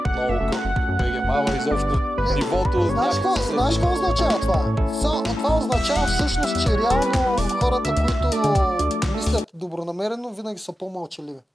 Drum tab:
CC |----------------|----------------|----------------|x---------------|
HH |----------------|----------------|----------------|x-xxx-xxx-xxx-ox|
CP |----------------|----------------|----------------|------------x---|
SD |----o-------o---|----o-------o---|----o-------o---|----o-------o---|
BD |o-----o-o-------|o-----o---------|o-----o-o-------|o---o---o---o---|

CC |----------------|
HH |x-xxx-xxx-xxx-ox|
CP |------------x---|
SD |----o-------o---|
BD |o---o---o---o---|